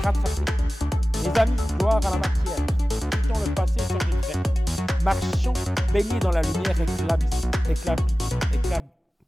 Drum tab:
HH |xxoxxxoxxxoxxxox|xxoxxxoxxxoxxxox|xxoxxxoxxxoxxxox|xxoxxxoxxxoxxxox|
CP |----x-------x---|----x-------x---|----x-------x---|----x-------x---|
BD |o---o---o---o---|o---o---o---o---|o---o---o---o---|o---o---o---o---|

HH |xxoxxxoxxxoxxxox|
CP |----x-------x---|
BD |o---o---o---o---|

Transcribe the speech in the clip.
rattrapés. Mes amis, gloire à la matière, quittons le passé sans regret. Marchons baignés dans la lumière éclabis, éclabis,